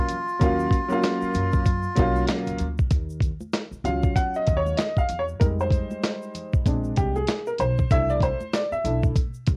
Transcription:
0.00 0.11 F#3 medium
0.00 0.12 A#3 medium
0.00 0.13 C#4 medium
0.00 0.13 F4 medium
0.00 2.25 F4 medium
0.09 closed hi-hat medium
0.09 low conga medium
0.09 shaker soft
0.28 shaker soft
0.39 0.65 D#2 loud
0.39 0.73 F#3 medium
0.39 0.73 A#3 medium
0.39 0.74 C#4 medium
0.39 kick loud
0.39 closed hi-hat loud
0.39 shaker medium
0.43 0.75 F4 medium
0.60 shaker medium
0.71 kick medium
0.71 closed hi-hat medium
0.71 high conga soft
0.71 shaker soft
0.89 1.63 F#3 medium
0.89 1.64 A#3 medium
0.89 1.64 C#4 medium
0.89 1.65 F4 loud
0.89 high conga medium
0.89 shaker soft
1.03 snare loud
1.03 closed hi-hat medium
1.03 shaker medium
1.22 muted upright bass stroke soft
1.22 shaker soft
1.34 1.84 F#2 loud
1.34 closed hi-hat medium
1.34 low conga medium
1.34 shaker soft
1.52 kick medium
1.52 shaker soft
1.65 kick medium
1.65 closed hi-hat medium
1.65 shaker medium
1.83 shaker soft
1.95 2.22 B1 medium
1.95 2.61 F#3 medium
1.95 2.62 A#3 medium
1.95 2.63 C#4 medium
1.95 2.63 F4 loud
1.95 kick loud
1.95 closed hi-hat medium
1.95 low conga medium
1.95 shaker medium
2.16 high conga medium
2.16 shaker soft
2.27 snare loud
2.27 closed hi-hat medium
2.27 shaker medium
2.47 2.57 C#2 medium
2.47 closed hi-hat soft
2.47 shaker soft
2.58 2.84 D2 medium
2.58 closed hi-hat medium
2.58 low conga medium
2.58 shaker soft
2.78 kick medium
2.78 shaker soft
2.91 3.30 D#2 medium
2.91 kick loud
2.91 closed hi-hat loud
2.91 shaker medium
3.10 shaker soft
3.21 kick medium
3.21 closed hi-hat medium
3.21 shaker soft
3.41 high conga medium
3.41 shaker soft
3.53 snare loud
3.53 closed hi-hat medium
3.53 shaker medium
3.71 muted upright bass stroke soft
3.71 shaker soft
3.84 4.09 C#2 medium
3.84 4.74 F#3 medium
3.84 4.74 C#4 soft
3.84 4.75 F4 medium
3.84 4.17 F5 medium
3.84 closed hi-hat medium
3.84 low conga medium
3.84 shaker soft
4.03 kick medium
4.03 shaker soft
4.16 4.35 F#5 medium
4.16 kick medium
4.16 closed hi-hat medium
4.16 high conga soft
4.16 shaker medium
4.34 4.58 D#5 medium
4.34 shaker soft
4.47 4.72 D#2 medium
4.47 kick medium
4.47 closed hi-hat medium
4.47 low conga medium
4.47 shaker soft
4.57 4.77 C#5 loud
4.66 high conga medium
4.66 shaker soft
4.77 4.99 D#5 medium
4.77 snare loud
4.77 closed hi-hat medium
4.77 shaker medium
4.97 5.18 F5 medium
4.97 kick medium
4.97 shaker soft
5.09 5.34 E2 medium
5.09 closed hi-hat medium
5.09 low conga medium
5.09 shaker soft
5.19 5.24 C#5 medium
5.28 shaker soft
5.40 5.80 F2 loud
5.40 6.62 G3 medium
5.40 6.62 G#3 soft
5.40 6.62 D#4 medium
5.40 5.45 A#4 medium
5.40 kick loud
5.40 closed hi-hat loud
5.40 shaker medium
5.60 6.51 C5 medium
5.60 shaker soft
5.71 kick medium
5.71 closed hi-hat medium
5.71 shaker soft
5.91 high conga medium
5.91 shaker soft
6.03 snare loud
6.03 closed hi-hat medium
6.03 shaker medium
6.22 shaker soft
6.35 closed hi-hat medium
6.35 low conga medium
6.35 shaker soft
6.53 kick medium
6.53 shaker soft
6.65 6.90 A#1 medium
6.65 7.09 G#3 medium
6.65 7.10 C4 soft
6.65 7.10 D4 medium
6.65 kick medium
6.65 closed hi-hat medium
6.65 high conga soft
6.65 shaker medium
6.84 shaker soft
6.96 7.22 C2 medium
6.96 7.14 G4 medium
6.96 kick medium
6.96 closed hi-hat medium
6.96 low conga medium
6.96 shaker medium
7.16 7.45 G#4 medium
7.16 high conga medium
7.16 shaker soft
7.27 snare loud
7.27 closed hi-hat medium
7.27 shaker medium
7.47 7.52 A#4 medium
7.47 shaker soft
7.58 7.84 B1 medium
7.58 7.92 C5 medium
7.58 closed hi-hat medium
7.58 low conga medium
7.58 shaker soft
7.78 kick medium
7.78 shaker soft
7.91 8.30 C2 medium
7.91 8.35 A3 medium
7.91 8.35 D4 soft
7.91 8.35 E4 medium
7.91 8.10 E5 loud
7.91 kick loud
7.91 closed hi-hat medium
7.91 shaker medium
8.10 8.22 D5 medium
8.10 shaker soft
8.21 8.55 C5 medium
8.21 kick medium
8.21 closed hi-hat medium
8.21 shaker soft
8.40 high conga medium
8.40 shaker soft
8.53 8.71 D5 medium
8.53 snare loud
8.53 closed hi-hat medium
8.53 shaker medium
8.72 9.01 E5 medium
8.72 muted upright bass stroke soft
8.72 shaker soft
8.84 9.09 B1 medium
8.84 9.13 A3 soft
8.84 9.13 D4 soft
8.84 9.13 E4 medium
8.84 closed hi-hat medium
8.84 low conga medium
8.84 shaker soft
9.03 kick loud
9.03 shaker soft
9.16 kick medium
9.16 closed hi-hat loud
9.16 high conga soft
9.16 shaker medium
9.34 shaker soft
9.46 9.56 C2 medium
9.46 kick loud
9.46 closed hi-hat medium
9.46 low conga medium
9.46 shaker soft

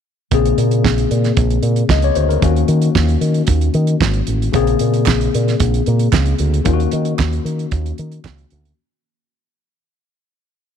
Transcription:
0.31 0.52 A#1 loud
0.31 2.13 C#3 medium
0.31 2.13 A#3 medium
0.31 2.14 C4 medium
0.31 2.14 G#4 medium
0.31 kick medium
0.31 closed hi-hat medium
0.45 closed hi-hat soft
0.58 0.86 A#2 loud
0.58 closed hi-hat medium
0.71 closed hi-hat soft
0.85 1.04 A#1 loud
0.85 kick loud
0.85 snare loud
0.98 closed hi-hat soft
1.11 1.31 A#2 loud
1.11 closed hi-hat medium
1.24 snare soft
1.24 closed hi-hat soft
1.37 1.57 A#1 loud
1.37 kick loud
1.37 closed hi-hat medium
1.50 closed hi-hat soft
1.63 1.83 A#2 loud
1.63 closed hi-hat medium
1.76 closed hi-hat soft
1.89 2.09 C#2 loud
1.89 2.03 D#5 medium
1.89 kick loud
1.89 snare loud
2.02 2.16 C#5 medium
2.02 closed hi-hat soft
2.15 2.36 D2 medium
2.15 2.29 C5 medium
2.15 closed hi-hat medium
2.29 2.54 A#4 medium
2.29 closed hi-hat soft
2.41 2.62 D#2 loud
2.41 4.50 D#3 medium
2.41 4.50 A#3 medium
2.41 4.51 C#4 medium
2.41 4.51 F#4 medium
2.41 kick loud
2.41 closed hi-hat medium
2.56 closed hi-hat soft
2.68 2.88 D#3 loud
2.68 closed hi-hat medium
2.82 closed hi-hat medium
2.95 3.15 D#2 medium
2.95 kick loud
2.95 snare loud
3.08 closed hi-hat soft
3.21 3.41 D#3 medium
3.21 closed hi-hat medium
3.34 closed hi-hat soft
3.47 3.68 D#2 medium
3.47 kick loud
3.47 closed hi-hat medium
3.61 closed hi-hat soft
3.74 3.94 D#3 loud
3.74 closed hi-hat medium
3.87 closed hi-hat medium
4.00 4.21 G#1 medium
4.00 kick loud
4.00 snare loud
4.13 closed hi-hat soft
4.27 4.47 A1 medium
4.27 closed hi-hat medium
4.42 closed hi-hat soft
4.52 4.74 A#1 loud
4.52 6.61 C#3 medium
4.52 6.62 A#3 medium
4.52 6.62 C4 medium
4.52 6.62 G#4 medium
4.52 kick loud
4.52 closed hi-hat medium
4.67 closed hi-hat soft
4.79 5.09 A#2 medium
4.79 closed hi-hat medium
4.94 closed hi-hat medium
5.06 5.27 A#1 loud
5.06 kick loud
5.06 snare loud
5.06 clap medium
5.21 closed hi-hat soft
5.34 5.54 A#2 medium
5.34 closed hi-hat medium
5.48 snare soft
5.48 closed hi-hat soft
5.60 5.80 A#1 loud
5.60 kick loud
5.60 closed hi-hat medium
5.74 closed hi-hat soft
5.86 6.07 A#2 loud
5.86 closed hi-hat medium
5.99 closed hi-hat medium
6.13 6.33 C#2 medium
6.13 kick loud
6.13 snare loud
6.13 clap medium
6.26 closed hi-hat soft
6.39 6.59 D2 medium
6.39 closed hi-hat medium
6.54 closed hi-hat soft
6.65 6.86 D#2 loud
6.65 8.73 D#3 medium
6.65 8.73 A#3 medium
6.65 8.74 C#4 medium
6.65 6.73 F4 medium
6.65 kick loud
6.65 closed hi-hat medium
6.73 8.77 F#4 medium
6.80 closed hi-hat soft
6.92 7.12 D#3 loud
6.92 closed hi-hat medium
7.05 closed hi-hat medium
7.19 7.38 D#2 medium
7.19 kick loud
7.19 snare loud
7.19 clap medium
7.33 closed hi-hat soft
7.45 7.65 D#3 medium
7.45 closed hi-hat medium
7.59 closed hi-hat soft
7.71 7.91 D#2 loud
7.71 kick loud
7.71 closed hi-hat medium
7.86 closed hi-hat soft
7.98 8.18 D#3 loud
7.98 closed hi-hat medium
8.12 closed hi-hat medium
8.24 8.44 C#2 medium
8.24 kick loud
8.24 snare loud
8.24 clap medium
8.38 closed hi-hat soft
8.50 8.71 D2 loud
8.50 closed hi-hat medium
8.65 closed hi-hat medium

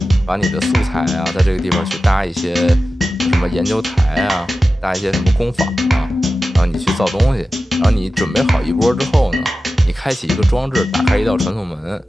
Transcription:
0.10 kick loud
0.10 closed hi-hat soft
0.10 shaker soft
0.43 low conga medium
0.43 claves medium
0.43 shaker medium
0.62 closed hi-hat medium
0.62 high conga medium
0.62 shaker soft
0.75 finger snap medium
0.75 kick medium
0.75 closed hi-hat soft
0.75 shaker soft
0.95 high conga medium
1.07 low conga medium
1.07 shaker medium
1.26 closed hi-hat medium
1.26 muted conga soft
1.26 shaker soft
1.39 kick loud
1.39 closed hi-hat soft
1.39 shaker soft
1.59 muted conga medium
1.72 finger snap medium
1.72 low conga medium
1.72 shaker medium
1.91 closed hi-hat medium
1.91 shaker soft
2.04 kick loud
2.04 closed hi-hat soft
2.04 shaker soft
2.37 muted conga soft
2.37 shaker medium
2.55 closed hi-hat medium
2.55 high conga medium
2.55 shaker soft
2.69 kick loud
2.69 closed hi-hat soft
2.69 shaker soft
3.01 low conga medium
3.01 claves medium
3.01 shaker medium
3.20 closed hi-hat medium
3.20 high conga medium
3.20 shaker soft
3.33 finger snap medium
3.33 kick loud
3.33 closed hi-hat soft
3.33 shaker soft
3.52 high conga medium
3.66 shaker medium
3.85 closed hi-hat soft
3.85 muted conga soft
3.85 shaker soft
3.98 kick loud
3.98 closed hi-hat soft
3.98 shaker soft
4.17 muted conga medium
4.17 claves medium
4.30 finger snap medium
4.30 claves medium
4.30 shaker medium
4.49 closed hi-hat medium
4.49 muted conga soft
4.49 shaker soft
4.62 kick loud
4.62 closed hi-hat soft
4.62 shaker soft
4.95 shaker medium
5.13 closed hi-hat medium
5.13 muted conga soft
5.13 low conga medium
5.13 shaker soft
5.26 kick loud
5.26 closed hi-hat soft
5.26 shaker soft
5.59 low conga medium
5.59 claves medium
5.59 shaker medium
5.78 closed hi-hat medium
5.78 high conga medium
5.78 shaker soft
5.91 finger snap medium
5.91 kick loud
5.91 closed hi-hat soft
5.91 shaker soft
6.10 high conga medium
6.23 low conga medium
6.23 shaker medium
6.42 closed hi-hat medium
6.42 muted conga soft
6.42 shaker soft
6.55 kick loud
6.55 closed hi-hat soft
6.55 shaker soft
6.74 muted conga medium
6.87 finger snap medium
6.87 low conga medium
6.87 shaker medium
7.07 closed hi-hat soft
7.07 shaker soft
7.20 kick loud
7.20 closed hi-hat soft
7.20 shaker soft
7.52 muted conga soft
7.52 shaker medium
7.71 closed hi-hat soft
7.71 high conga medium
7.71 shaker soft
7.84 kick loud
7.84 closed hi-hat soft
7.84 shaker soft
8.17 low conga medium
8.17 claves medium
8.17 shaker medium
8.36 closed hi-hat medium
8.36 high conga medium
8.36 shaker soft
8.49 finger snap medium
8.49 kick loud
8.49 closed hi-hat soft
8.49 shaker soft
8.68 high conga medium
8.81 low conga medium
8.81 shaker medium
9.00 closed hi-hat soft
9.00 muted conga soft
9.00 shaker soft
9.14 kick loud
9.14 closed hi-hat soft
9.14 shaker soft
9.33 muted conga medium
9.33 claves medium
9.46 finger snap medium
9.46 claves medium
9.46 shaker medium
9.65 closed hi-hat soft
9.65 muted conga soft
9.65 shaker soft
9.78 kick loud
9.78 closed hi-hat soft
9.78 shaker soft
10.11 shaker medium
10.29 closed hi-hat soft
10.29 muted conga soft
10.29 low conga medium
10.29 shaker soft
10.43 kick loud
10.43 closed hi-hat soft
10.43 shaker soft
10.75 low conga medium
10.75 claves medium
10.75 shaker medium
10.94 closed hi-hat soft
10.94 high conga medium
10.94 shaker soft
11.07 finger snap medium
11.07 kick loud
11.07 closed hi-hat soft
11.07 shaker soft
11.27 high conga medium
11.40 low conga medium
11.40 shaker medium

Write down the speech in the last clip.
把你的素材啊，在这个地方去搭一些。有什么研究台啊，搭一些什么工坊啊，然后你去造东西，然后你准备好一波之后呢，你开启一个装置，打开一道传送门，